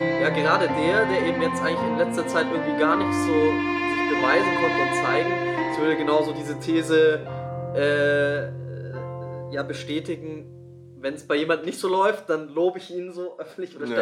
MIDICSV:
0, 0, Header, 1, 3, 480
1, 0, Start_track
1, 0, Key_signature, -1, "major"
1, 0, Tempo, 723764
1, 691, Tempo, 755668
1, 1163, Time_signature, 6, 3, 24, 8
1, 1651, Tempo, 814111
1, 2611, Tempo, 909091
1, 3091, Tempo, 1029160
1, 3571, Tempo, 1169591
1, 4051, Tempo, 1107011
1, 4531, Tempo, 1094891
1, 6624, End_track
2, 0, Start_track
2, 0, Title_t, "Harp"
2, 0, Program_c, 0, 46
2, 0, Note_on_c, 0, 36, 71
2, 0, Note_on_c, 0, 52, 58
2, 0, Note_on_c, 0, 55, 60
2, 0, Note_on_c, 0, 70, 76
2, 0, Note_on_c, 0, 72, 93
2, 0, Note_on_c, 0, 79, 89
2, 0, Note_on_c, 0, 82, 103
2, 0, Note_on_c, 0, 84, 119
2, 0, Note_on_c, 0, 91, 116
2, 211, Note_on_c, 0, 58, 51
2, 218, Note_on_c, 0, 60, 55
2, 441, Note_on_c, 0, 81, 102
2, 444, Note_on_c, 0, 69, 76
2, 451, Note_on_c, 0, 77, 83
2, 453, Note_on_c, 0, 41, 68
2, 461, Note_off_c, 0, 91, 0
2, 463, Note_off_c, 0, 82, 0
2, 465, Note_off_c, 0, 79, 0
2, 466, Note_off_c, 0, 70, 0
2, 468, Note_off_c, 0, 36, 0
2, 471, Note_off_c, 0, 52, 0
2, 471, Note_off_c, 0, 55, 0
2, 472, Note_off_c, 0, 58, 0
2, 692, Note_on_c, 0, 53, 59
2, 905, Note_off_c, 0, 84, 0
2, 912, Note_off_c, 0, 72, 0
2, 912, Note_on_c, 0, 84, 114
2, 919, Note_on_c, 0, 72, 83
2, 922, Note_off_c, 0, 60, 0
2, 927, Note_on_c, 0, 57, 59
2, 930, Note_on_c, 0, 60, 64
2, 1147, Note_on_c, 0, 34, 71
2, 1152, Note_on_c, 0, 82, 114
2, 1153, Note_off_c, 0, 77, 0
2, 1161, Note_on_c, 0, 70, 93
2, 1165, Note_on_c, 0, 46, 81
2, 1174, Note_on_c, 0, 77, 87
2, 1177, Note_off_c, 0, 84, 0
2, 1180, Note_off_c, 0, 72, 0
2, 1183, Note_off_c, 0, 41, 0
2, 1185, Note_off_c, 0, 60, 0
2, 1400, Note_off_c, 0, 57, 0
2, 1408, Note_on_c, 0, 57, 62
2, 1650, Note_off_c, 0, 57, 0
2, 1656, Note_on_c, 0, 57, 53
2, 1660, Note_on_c, 0, 62, 58
2, 1871, Note_on_c, 0, 86, 111
2, 1872, Note_off_c, 0, 82, 0
2, 1879, Note_on_c, 0, 74, 88
2, 1880, Note_on_c, 0, 82, 89
2, 1884, Note_on_c, 0, 43, 74
2, 1896, Note_off_c, 0, 81, 0
2, 1898, Note_off_c, 0, 69, 0
2, 1899, Note_off_c, 0, 34, 0
2, 1899, Note_off_c, 0, 77, 0
2, 1901, Note_off_c, 0, 46, 0
2, 1901, Note_off_c, 0, 53, 0
2, 1903, Note_off_c, 0, 57, 0
2, 2121, Note_on_c, 0, 55, 59
2, 2360, Note_off_c, 0, 62, 0
2, 2363, Note_on_c, 0, 58, 56
2, 2367, Note_on_c, 0, 62, 59
2, 2603, Note_on_c, 0, 84, 115
2, 2608, Note_on_c, 0, 72, 83
2, 2613, Note_on_c, 0, 81, 86
2, 2615, Note_on_c, 0, 36, 71
2, 2624, Note_off_c, 0, 86, 0
2, 2628, Note_off_c, 0, 70, 0
2, 2628, Note_off_c, 0, 74, 0
2, 2628, Note_off_c, 0, 82, 0
2, 2630, Note_off_c, 0, 43, 0
2, 2631, Note_off_c, 0, 55, 0
2, 2631, Note_off_c, 0, 58, 0
2, 2632, Note_off_c, 0, 62, 0
2, 2842, Note_on_c, 0, 57, 57
2, 3092, Note_on_c, 0, 60, 50
2, 3095, Note_on_c, 0, 65, 52
2, 3315, Note_on_c, 0, 82, 87
2, 3320, Note_off_c, 0, 36, 0
2, 3320, Note_on_c, 0, 70, 64
2, 3322, Note_on_c, 0, 79, 69
2, 3325, Note_on_c, 0, 36, 62
2, 3340, Note_off_c, 0, 57, 0
2, 3341, Note_off_c, 0, 81, 0
2, 3343, Note_off_c, 0, 65, 0
2, 3570, Note_on_c, 0, 55, 53
2, 3802, Note_off_c, 0, 60, 0
2, 3807, Note_on_c, 0, 60, 47
2, 3810, Note_on_c, 0, 64, 49
2, 4039, Note_on_c, 0, 77, 73
2, 4045, Note_on_c, 0, 41, 59
2, 4049, Note_on_c, 0, 48, 58
2, 4067, Note_off_c, 0, 82, 0
2, 4070, Note_off_c, 0, 55, 0
2, 4070, Note_off_c, 0, 64, 0
2, 4070, Note_off_c, 0, 70, 0
2, 4070, Note_off_c, 0, 79, 0
2, 4072, Note_off_c, 0, 36, 0
2, 4388, Note_off_c, 0, 84, 0
2, 4392, Note_off_c, 0, 72, 0
2, 4766, Note_on_c, 0, 69, 44
2, 4775, Note_on_c, 0, 72, 47
2, 4778, Note_off_c, 0, 77, 0
2, 4783, Note_on_c, 0, 77, 48
2, 5495, Note_off_c, 0, 60, 0
2, 5749, Note_off_c, 0, 41, 0
2, 5753, Note_off_c, 0, 48, 0
2, 6127, Note_off_c, 0, 69, 0
2, 6132, Note_off_c, 0, 72, 0
2, 6136, Note_off_c, 0, 77, 0
2, 6624, End_track
3, 0, Start_track
3, 0, Title_t, "Cello"
3, 0, Program_c, 1, 42
3, 0, Note_on_c, 1, 64, 96
3, 208, Note_off_c, 1, 64, 0
3, 212, Note_on_c, 1, 62, 95
3, 459, Note_on_c, 1, 60, 93
3, 469, Note_off_c, 1, 62, 0
3, 1167, Note_off_c, 1, 60, 0
3, 1171, Note_on_c, 1, 58, 81
3, 1410, Note_on_c, 1, 60, 91
3, 1419, Note_off_c, 1, 58, 0
3, 1652, Note_on_c, 1, 62, 92
3, 1661, Note_off_c, 1, 60, 0
3, 1883, Note_on_c, 1, 65, 120
3, 1892, Note_off_c, 1, 62, 0
3, 3316, Note_on_c, 1, 64, 79
3, 3323, Note_off_c, 1, 65, 0
3, 3686, Note_off_c, 1, 64, 0
3, 6624, End_track
0, 0, End_of_file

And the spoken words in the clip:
ja gerade der, der eben jetzt eigentlich in letzter Zeit irgendwie gar nicht so sich beweisen konnte und zeigen, es würde genauso diese These äh, ja bestätigen, wenn es bei jemandem nicht so läuft, dann lobe ich ihn so öffentlich oder stelle